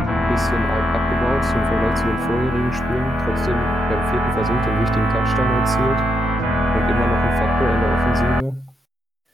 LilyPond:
<<
  \new Staff \with { instrumentName = "Pipe organ" } { \time 4/4 \key a \minor \tempo 4 = 57 e'2. a'4 | a'4. c''8 b'4 d''4 | }
  \new Staff \with { instrumentName = "Pipe organ" } { \clef bass \time 4/4 \key a \minor <e,, e, e a c'>2 <e,, e, e gis b>2 | <a,, a, e a c'>2 <e,, e, e gis b>2 | }
>>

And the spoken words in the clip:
bisschen ab- abgebaut im Vergleich zu den vorherigen Spielen, trotzdem beim vierten Versuch den wichtigen Touchdown erzielt und immer noch ein Faktor in der Offensive.